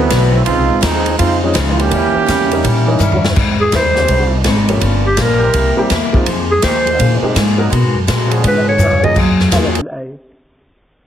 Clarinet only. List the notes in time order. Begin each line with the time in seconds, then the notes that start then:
3.61 G#4
3.76 C5
5.06 G4
5.21 A#4
6.51 G#4
6.64 C5
8.47 B4
8.69 C#5
9.04 D#5